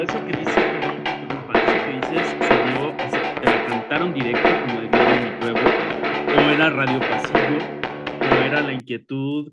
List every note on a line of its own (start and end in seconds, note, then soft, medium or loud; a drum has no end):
0.09 1.32 D2 loud
0.09 kick loud
0.09 closed hi-hat medium
0.33 kick loud
0.33 closed hi-hat medium
0.47 snare soft
0.57 snare loud
0.57 closed hi-hat medium
0.82 closed hi-hat medium
1.06 closed hi-hat medium
1.30 1.87 A1 medium
1.30 kick medium
1.30 closed hi-hat medium
1.54 snare loud
1.54 closed hi-hat medium
1.68 snare loud
1.68 closed hi-hat medium
1.79 closed hi-hat medium
2.02 3.68 D2 medium
2.02 kick loud
2.02 closed hi-hat medium
2.16 snare soft
2.27 closed hi-hat medium
2.41 snare soft
2.51 snare loud
2.51 closed hi-hat medium
2.65 snare soft
2.75 kick medium
2.75 closed hi-hat medium
2.99 closed hi-hat medium
3.13 snare soft
3.24 closed hi-hat medium
3.37 kick loud
3.47 snare loud
3.47 closed hi-hat medium
3.71 closed hi-hat medium
3.96 5.37 D2 loud
3.96 kick loud
3.96 closed hi-hat medium
4.20 kick medium
4.20 closed hi-hat medium
4.34 snare soft
4.45 snare loud
4.45 closed hi-hat medium
4.69 closed hi-hat medium
4.93 snare medium
4.93 closed hi-hat medium
5.00 snare medium
5.00 closed hi-hat medium
5.07 snare medium
5.07 closed hi-hat medium
5.11 snare medium
5.11 closed hi-hat medium
5.17 kick medium
5.17 closed hi-hat medium
5.41 5.74 A1 medium
5.41 closed hi-hat medium
5.55 snare soft
5.66 snare loud
5.66 closed hi-hat medium
5.79 5.88 A1 medium
5.79 snare soft
5.90 6.83 D2 loud
5.90 kick loud
5.90 closed hi-hat medium
6.03 snare soft
6.14 closed hi-hat medium
6.27 snare soft
6.38 snare loud
6.38 closed hi-hat medium
6.51 snare soft
6.62 kick loud
6.62 closed hi-hat medium
6.87 7.06 A1 loud
6.87 closed hi-hat medium
7.01 snare soft
7.11 7.80 D2 loud
7.11 closed hi-hat medium
7.24 kick loud
7.35 snare loud
7.35 closed hi-hat medium
7.60 closed hi-hat medium
7.83 8.80 D2 loud
7.83 kick loud
7.83 closed hi-hat medium
8.06 kick loud
8.06 closed hi-hat medium
8.21 snare medium
8.31 snare loud
8.31 closed hi-hat medium
8.56 closed hi-hat medium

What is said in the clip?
eso que dices, perdón que te interrumpa, eso que dices se dio, te la cantaron directo, como dirían en mi pueblo, o era radio pasillo, o era la inquietud